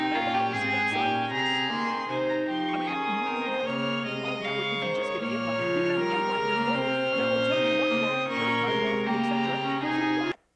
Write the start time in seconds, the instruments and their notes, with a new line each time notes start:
Already playing: cello C3, viola C4, violin D#4 G5
0.13 cello A#2, viola C#4, violin F4
0.34 violin G4
0.52 cello G#2, viola C4, violin G#4 G#5
0.91 cello A#2, viola D#4, violin G4
1.10 viola C#4
1.30 cello C3, viola C4, violin G#4 A#5
1.69 cello D#3, viola A#3, violin C6
1.89 viola C4
2.08 cello C3, viola D#4, violin C5 G#5
2.28 violin A#5
2.47 cello F3, violin G4 C6
2.68 violin C#6
2.87 cello D#3, viola C#4, violin G#4 D#6
3.26 viola C4, violin A#4
3.46 violin C5
3.65 cello C#3, viola A#3, violin C#5 F6
4.04 cello C3, viola G#3, violin D#5 F6
4.24 violin D#6
4.43 cello C#3, violin F5 C#6
4.82 cello D#3, violin C5
5.01 violin C#5
5.20 cello A#2, viola A#3, violin C#5 F6
5.58 cello C#3, viola F3
5.97 cello D#3, viola G3, violin A#4
6.35 cello C#3, viola G#3
6.55 viola A#3
6.74 cello C3, viola C4, violin C5
7.12 cello A#2, viola C#4
7.51 cello C3, viola D#4, violin D#6
7.89 cello C#3, viola A#3
8.09 viola C4
8.28 cello A#2, viola C#4, violin A#4 C#6
8.67 cello C3, viola G#3, violin C6
8.86 violin C#6
9.05 cello C#3, viola A#3, violin G4 A#5
9.44 viola C4
9.64 viola C#4
9.83 cello C3, viola D#4, violin G#4 G#5
10.22 cello C#3, viola F4